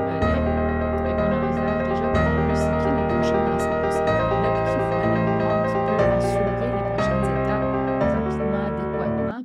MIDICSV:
0, 0, Header, 1, 2, 480
1, 0, Start_track
1, 0, Tempo, 481928
1, 222, Time_signature, 4, 2, 24, 8
1, 6943, Tempo, 515907
1, 9118, End_track
2, 0, Start_track
2, 0, Title_t, "Grand piano"
2, 0, Program_c, 0, 0
2, 0, Control_c, 0, 64, 127
2, 0, Note_on_c, 0, 36, 76
2, 0, Note_on_c, 0, 43, 66
2, 0, Note_on_c, 0, 67, 69
2, 0, Note_on_c, 0, 70, 63
2, 0, Note_on_c, 0, 75, 68
2, 102, Note_off_c, 0, 70, 0
2, 102, Note_on_c, 0, 70, 62
2, 110, Note_off_c, 0, 75, 0
2, 110, Note_on_c, 0, 75, 72
2, 173, Note_off_c, 0, 67, 0
2, 201, Note_off_c, 0, 75, 0
2, 210, Note_off_c, 0, 70, 0
2, 212, Note_on_c, 0, 27, 83
2, 216, Note_on_c, 0, 75, 104
2, 217, Note_on_c, 0, 39, 80
2, 242, Control_c, 0, 64, 0
2, 247, Note_off_c, 0, 36, 0
2, 248, Note_off_c, 0, 43, 0
2, 324, Note_off_c, 0, 75, 0
2, 335, Note_on_c, 0, 72, 62
2, 339, Note_on_c, 0, 75, 75
2, 378, Control_c, 0, 64, 127
2, 444, Note_off_c, 0, 72, 0
2, 447, Note_off_c, 0, 75, 0
2, 461, Note_on_c, 0, 67, 75
2, 567, Note_on_c, 0, 72, 63
2, 570, Note_on_c, 0, 75, 70
2, 650, Note_off_c, 0, 67, 0
2, 668, Note_off_c, 0, 75, 0
2, 679, Note_off_c, 0, 72, 0
2, 683, Note_on_c, 0, 75, 77
2, 794, Note_off_c, 0, 75, 0
2, 799, Note_on_c, 0, 72, 59
2, 809, Note_on_c, 0, 75, 70
2, 915, Note_off_c, 0, 72, 0
2, 920, Note_off_c, 0, 75, 0
2, 927, Note_on_c, 0, 67, 66
2, 1042, Note_on_c, 0, 72, 66
2, 1054, Note_on_c, 0, 75, 68
2, 1123, Note_off_c, 0, 67, 0
2, 1142, Note_off_c, 0, 27, 0
2, 1145, Note_off_c, 0, 39, 0
2, 1156, Note_off_c, 0, 72, 0
2, 1162, Note_off_c, 0, 75, 0
2, 1172, Note_on_c, 0, 39, 77
2, 1177, Note_on_c, 0, 75, 88
2, 1297, Note_off_c, 0, 75, 0
2, 1305, Note_on_c, 0, 72, 71
2, 1312, Note_on_c, 0, 75, 70
2, 1407, Note_off_c, 0, 72, 0
2, 1411, Note_off_c, 0, 75, 0
2, 1420, Note_on_c, 0, 67, 76
2, 1560, Note_on_c, 0, 75, 74
2, 1564, Note_on_c, 0, 72, 69
2, 1607, Note_off_c, 0, 67, 0
2, 1655, Note_off_c, 0, 75, 0
2, 1656, Note_off_c, 0, 72, 0
2, 1670, Note_on_c, 0, 75, 90
2, 1779, Note_off_c, 0, 75, 0
2, 1790, Note_on_c, 0, 72, 70
2, 1794, Note_on_c, 0, 75, 75
2, 1887, Note_off_c, 0, 72, 0
2, 1890, Note_off_c, 0, 75, 0
2, 1899, Note_on_c, 0, 67, 78
2, 2028, Note_on_c, 0, 72, 61
2, 2028, Note_on_c, 0, 75, 72
2, 2083, Note_off_c, 0, 67, 0
2, 2095, Note_off_c, 0, 39, 0
2, 2122, Note_on_c, 0, 27, 85
2, 2124, Note_off_c, 0, 75, 0
2, 2125, Note_off_c, 0, 72, 0
2, 2137, Note_on_c, 0, 39, 94
2, 2139, Note_on_c, 0, 75, 106
2, 2143, Control_c, 0, 64, 0
2, 2244, Note_off_c, 0, 75, 0
2, 2246, Note_on_c, 0, 70, 73
2, 2259, Note_on_c, 0, 75, 77
2, 2324, Control_c, 0, 64, 127
2, 2353, Note_off_c, 0, 70, 0
2, 2360, Note_off_c, 0, 75, 0
2, 2366, Note_on_c, 0, 67, 72
2, 2477, Note_on_c, 0, 70, 69
2, 2484, Note_on_c, 0, 75, 79
2, 2557, Note_off_c, 0, 67, 0
2, 2583, Note_off_c, 0, 75, 0
2, 2589, Note_off_c, 0, 70, 0
2, 2598, Note_on_c, 0, 75, 83
2, 2700, Note_off_c, 0, 75, 0
2, 2714, Note_on_c, 0, 70, 70
2, 2715, Note_on_c, 0, 75, 76
2, 2827, Note_off_c, 0, 70, 0
2, 2828, Note_off_c, 0, 75, 0
2, 2837, Note_on_c, 0, 67, 78
2, 2964, Note_on_c, 0, 70, 74
2, 2967, Note_on_c, 0, 75, 75
2, 3033, Note_off_c, 0, 67, 0
2, 3055, Note_off_c, 0, 27, 0
2, 3062, Note_off_c, 0, 39, 0
2, 3067, Note_off_c, 0, 75, 0
2, 3073, Note_off_c, 0, 70, 0
2, 3082, Note_on_c, 0, 75, 88
2, 3087, Note_on_c, 0, 46, 82
2, 3192, Note_off_c, 0, 75, 0
2, 3204, Note_on_c, 0, 70, 79
2, 3207, Note_on_c, 0, 75, 80
2, 3277, Note_off_c, 0, 46, 0
2, 3311, Note_off_c, 0, 70, 0
2, 3313, Note_off_c, 0, 75, 0
2, 3328, Note_on_c, 0, 67, 85
2, 3453, Note_on_c, 0, 75, 77
2, 3454, Note_on_c, 0, 70, 77
2, 3516, Note_off_c, 0, 67, 0
2, 3555, Note_off_c, 0, 75, 0
2, 3556, Note_off_c, 0, 70, 0
2, 3581, Note_on_c, 0, 75, 91
2, 3686, Note_off_c, 0, 75, 0
2, 3687, Note_on_c, 0, 70, 75
2, 3701, Note_on_c, 0, 75, 82
2, 3792, Note_off_c, 0, 70, 0
2, 3800, Note_off_c, 0, 75, 0
2, 3818, Note_on_c, 0, 67, 88
2, 3933, Note_on_c, 0, 70, 72
2, 3941, Note_on_c, 0, 75, 79
2, 4001, Note_off_c, 0, 67, 0
2, 4035, Note_off_c, 0, 70, 0
2, 4039, Note_off_c, 0, 75, 0
2, 4053, Note_on_c, 0, 33, 92
2, 4054, Note_on_c, 0, 75, 115
2, 4060, Control_c, 0, 64, 0
2, 4163, Note_off_c, 0, 75, 0
2, 4175, Note_on_c, 0, 72, 80
2, 4178, Note_on_c, 0, 75, 83
2, 4204, Control_c, 0, 64, 127
2, 4276, Note_off_c, 0, 72, 0
2, 4278, Note_off_c, 0, 75, 0
2, 4292, Note_on_c, 0, 67, 84
2, 4418, Note_on_c, 0, 72, 77
2, 4422, Note_on_c, 0, 75, 83
2, 4478, Note_off_c, 0, 67, 0
2, 4517, Note_off_c, 0, 75, 0
2, 4518, Note_off_c, 0, 72, 0
2, 4532, Note_on_c, 0, 75, 86
2, 4639, Note_off_c, 0, 75, 0
2, 4645, Note_on_c, 0, 72, 76
2, 4654, Note_on_c, 0, 75, 80
2, 4751, Note_off_c, 0, 72, 0
2, 4756, Note_off_c, 0, 75, 0
2, 4771, Note_on_c, 0, 67, 83
2, 4890, Note_on_c, 0, 72, 78
2, 4897, Note_on_c, 0, 75, 86
2, 4959, Note_off_c, 0, 67, 0
2, 4980, Note_off_c, 0, 33, 0
2, 4995, Note_off_c, 0, 72, 0
2, 4996, Note_off_c, 0, 75, 0
2, 5011, Note_on_c, 0, 45, 82
2, 5011, Note_on_c, 0, 75, 88
2, 5120, Note_off_c, 0, 75, 0
2, 5132, Note_on_c, 0, 72, 77
2, 5135, Note_on_c, 0, 75, 83
2, 5201, Note_off_c, 0, 45, 0
2, 5237, Note_off_c, 0, 72, 0
2, 5239, Note_off_c, 0, 75, 0
2, 5249, Note_on_c, 0, 67, 82
2, 5374, Note_on_c, 0, 72, 74
2, 5377, Note_on_c, 0, 75, 88
2, 5442, Note_off_c, 0, 67, 0
2, 5462, Note_off_c, 0, 75, 0
2, 5477, Note_on_c, 0, 75, 89
2, 5480, Note_off_c, 0, 72, 0
2, 5607, Note_off_c, 0, 75, 0
2, 5618, Note_on_c, 0, 72, 78
2, 5622, Note_on_c, 0, 75, 82
2, 5724, Note_off_c, 0, 72, 0
2, 5726, Note_off_c, 0, 75, 0
2, 5726, Note_on_c, 0, 67, 84
2, 5852, Note_on_c, 0, 75, 81
2, 5853, Note_on_c, 0, 72, 77
2, 5924, Note_off_c, 0, 67, 0
2, 5961, Note_on_c, 0, 34, 99
2, 5963, Note_off_c, 0, 72, 0
2, 5963, Note_off_c, 0, 75, 0
2, 5964, Note_on_c, 0, 74, 123
2, 5997, Control_c, 0, 64, 0
2, 6067, Note_off_c, 0, 74, 0
2, 6081, Note_on_c, 0, 74, 80
2, 6186, Control_c, 0, 64, 127
2, 6198, Note_off_c, 0, 74, 0
2, 6212, Note_on_c, 0, 67, 79
2, 6328, Note_on_c, 0, 74, 81
2, 6409, Note_off_c, 0, 67, 0
2, 6429, Note_off_c, 0, 74, 0
2, 6444, Note_on_c, 0, 74, 81
2, 6570, Note_off_c, 0, 74, 0
2, 6585, Note_on_c, 0, 74, 80
2, 6691, Note_off_c, 0, 74, 0
2, 6703, Note_on_c, 0, 67, 72
2, 6821, Note_on_c, 0, 74, 78
2, 6894, Note_off_c, 0, 67, 0
2, 6905, Note_off_c, 0, 34, 0
2, 6930, Note_off_c, 0, 74, 0
2, 6954, Note_on_c, 0, 36, 88
2, 6954, Note_on_c, 0, 75, 110
2, 6960, Control_c, 0, 64, 0
2, 7059, Note_off_c, 0, 75, 0
2, 7073, Note_on_c, 0, 72, 72
2, 7073, Note_on_c, 0, 75, 74
2, 7113, Control_c, 0, 64, 127
2, 7170, Note_off_c, 0, 72, 0
2, 7170, Note_off_c, 0, 75, 0
2, 7180, Note_on_c, 0, 67, 70
2, 7299, Note_on_c, 0, 72, 68
2, 7303, Note_on_c, 0, 75, 72
2, 7364, Note_off_c, 0, 67, 0
2, 7401, Note_off_c, 0, 72, 0
2, 7404, Note_off_c, 0, 75, 0
2, 7427, Note_on_c, 0, 75, 74
2, 7532, Note_off_c, 0, 75, 0
2, 7545, Note_on_c, 0, 72, 61
2, 7546, Note_on_c, 0, 75, 69
2, 7644, Note_off_c, 0, 72, 0
2, 7644, Note_off_c, 0, 75, 0
2, 7654, Note_on_c, 0, 67, 69
2, 7780, Note_on_c, 0, 72, 61
2, 7784, Note_on_c, 0, 75, 66
2, 7842, Note_off_c, 0, 67, 0
2, 7864, Note_off_c, 0, 36, 0
2, 7882, Note_off_c, 0, 72, 0
2, 7884, Note_off_c, 0, 75, 0
2, 7906, Control_c, 0, 64, 0
2, 7907, Note_on_c, 0, 38, 84
2, 7908, Note_on_c, 0, 74, 105
2, 8018, Note_off_c, 0, 74, 0
2, 8032, Note_on_c, 0, 69, 67
2, 8032, Note_on_c, 0, 74, 74
2, 8094, Control_c, 0, 64, 127
2, 8130, Note_off_c, 0, 69, 0
2, 8131, Note_off_c, 0, 74, 0
2, 8140, Note_on_c, 0, 66, 65
2, 8271, Note_on_c, 0, 74, 69
2, 8272, Note_on_c, 0, 69, 62
2, 8331, Note_off_c, 0, 66, 0
2, 8373, Note_off_c, 0, 69, 0
2, 8373, Note_off_c, 0, 74, 0
2, 8391, Note_on_c, 0, 74, 70
2, 8508, Note_off_c, 0, 74, 0
2, 8519, Note_on_c, 0, 69, 57
2, 8522, Note_on_c, 0, 74, 60
2, 8619, Note_off_c, 0, 69, 0
2, 8621, Note_off_c, 0, 74, 0
2, 8638, Note_on_c, 0, 66, 62
2, 8764, Note_on_c, 0, 69, 60
2, 8770, Note_on_c, 0, 74, 66
2, 8823, Note_off_c, 0, 66, 0
2, 8843, Note_off_c, 0, 38, 0
2, 8862, Note_off_c, 0, 69, 0
2, 8865, Note_off_c, 0, 74, 0
2, 8879, Note_on_c, 0, 45, 64
2, 8879, Note_on_c, 0, 74, 74
2, 8981, Note_off_c, 0, 74, 0
2, 8995, Note_on_c, 0, 74, 68
2, 8996, Note_on_c, 0, 69, 59
2, 9062, Note_off_c, 0, 45, 0
2, 9097, Note_off_c, 0, 69, 0
2, 9097, Note_off_c, 0, 74, 0
2, 9118, End_track
0, 0, End_of_file